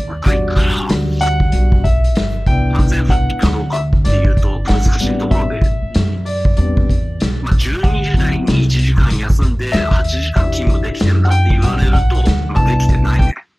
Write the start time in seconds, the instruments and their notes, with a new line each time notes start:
Already playing: upright bass D#2, grand piano D5
0.25 upright bass E2, grand piano G3 D4 F#4 D5, kick, closed hi-hat
0.56 kick, closed hi-hat
0.77 muted upright bass stroke
0.89 upright bass D2, snare, closed hi-hat
1.21 grand piano F#5, closed hi-hat
1.40 kick
1.52 upright bass B1, grand piano G3 D4 F#4, closed hi-hat
1.72 kick
1.84 grand piano E5, kick, closed hi-hat
2.04 closed hi-hat
2.15 upright bass G1, snare, closed hi-hat
2.46 upright bass C2, grand piano B3 D4 E4 G5, kick, closed hi-hat
2.79 kick, closed hi-hat
3.09 grand piano F#5, kick, closed hi-hat
3.30 muted upright bass stroke
3.42 upright bass D2, snare, closed hi-hat
3.73 grand piano E5, closed hi-hat
3.93 kick
4.04 upright bass G1, grand piano D5, snare, closed hi-hat
4.25 kick
4.37 kick, closed hi-hat
4.68 upright bass G#1, grand piano F#5, snare, closed hi-hat
4.86 kick
4.99 upright bass A1, grand piano G3 B3 C4 D4, closed hi-hat
5.31 grand piano E5, kick, closed hi-hat
5.62 kick, closed hi-hat
5.82 muted upright bass stroke
5.94 upright bass F#2, snare, closed hi-hat
6.25 grand piano D5, open hi-hat
6.45 kick
6.57 upright bass E2, grand piano G3 B3 C4 D4 D5, closed hi-hat
6.77 kick
6.90 kick, closed hi-hat
7.20 upright bass B1, snare, closed hi-hat
7.52 kick, closed hi-hat
7.72 muted upright bass stroke
7.83 upright bass D2, grand piano F#5, kick, closed hi-hat
8.14 grand piano F#3 C4 E4, kick, closed hi-hat
8.36 muted upright bass stroke
8.47 upright bass C2, snare, closed hi-hat
8.79 closed hi-hat
8.98 kick
9.10 upright bass A1, closed hi-hat
9.30 kick
9.42 kick, closed hi-hat
9.72 upright bass D#2, grand piano E5, snare, closed hi-hat
9.91 kick
10.04 closed hi-hat
10.36 upright bass E2, grand piano D4 E4 G4 E5, kick, closed hi-hat
10.67 kick, closed hi-hat
10.88 muted upright bass stroke
11.00 upright bass F#2, snare, closed hi-hat
11.25 grand piano F#5
11.31 grand piano G5, closed hi-hat
11.50 kick
11.62 upright bass B1, grand piano G3 D4 F#5, closed hi-hat
11.82 kick
11.93 grand piano F#5, kick, closed hi-hat
12.15 closed hi-hat
12.25 upright bass D2, snare, closed hi-hat
12.56 upright bass C2, grand piano B3 D4 E4 A5, kick, closed hi-hat
12.89 kick, closed hi-hat
13.19 grand piano G5, kick, closed hi-hat